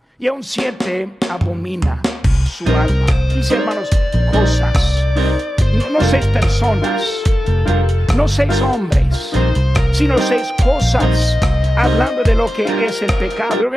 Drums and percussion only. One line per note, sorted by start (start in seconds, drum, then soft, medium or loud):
0.58 snare medium
0.80 snare medium
1.22 snare medium
1.41 mid tom medium
1.82 floor tom medium
2.04 snare medium
2.24 kick loud
2.24 crash medium
2.46 closed hi-hat medium
2.67 closed hi-hat medium
2.88 closed hi-hat medium
3.08 kick medium
3.08 cross-stick loud
3.08 closed hi-hat medium
3.30 closed hi-hat medium
3.50 closed hi-hat medium
3.71 closed hi-hat soft
3.92 kick loud
3.92 closed hi-hat loud
4.12 closed hi-hat soft
4.33 closed hi-hat medium
4.55 closed hi-hat medium
4.75 kick loud
4.75 cross-stick loud
4.75 closed hi-hat medium
4.97 closed hi-hat medium
5.17 open hi-hat medium
5.39 closed hi-hat soft
5.58 kick loud
5.58 closed hi-hat loud
5.80 closed hi-hat medium
6.00 closed hi-hat medium
6.22 closed hi-hat medium
6.42 kick loud
6.42 cross-stick loud
6.42 closed hi-hat medium
6.64 closed hi-hat soft
6.84 closed hi-hat medium
7.06 closed hi-hat soft
7.25 kick loud
7.25 closed hi-hat loud
7.46 closed hi-hat soft
7.68 closed hi-hat medium
7.89 closed hi-hat medium
8.09 kick loud
8.09 cross-stick loud
8.09 closed hi-hat medium
8.31 closed hi-hat medium
8.50 open hi-hat medium
8.73 closed hi-hat soft
8.92 kick loud
8.92 closed hi-hat loud
9.14 closed hi-hat medium
9.34 closed hi-hat medium
9.55 closed hi-hat medium
9.75 kick loud
9.75 cross-stick loud
9.75 closed hi-hat medium
9.97 closed hi-hat medium
10.17 closed hi-hat medium
10.38 closed hi-hat soft
10.58 kick loud
10.58 closed hi-hat loud
10.80 closed hi-hat soft
11.00 closed hi-hat medium
11.22 closed hi-hat soft
11.42 kick loud
11.42 cross-stick loud
11.42 closed hi-hat medium
11.64 closed hi-hat medium
11.84 open hi-hat medium
12.07 closed hi-hat soft
12.25 kick loud
12.25 closed hi-hat loud
12.47 closed hi-hat medium
12.67 closed hi-hat medium
12.88 closed hi-hat medium
13.08 kick medium
13.08 cross-stick loud
13.08 closed hi-hat medium
13.30 closed hi-hat medium
13.51 closed hi-hat medium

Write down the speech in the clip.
y aún siete abomina su alma. Dice, hermanos, cosas. No, seis personas, no seis hombres, sino seis cosas hablando de lo que es el pecado. Luego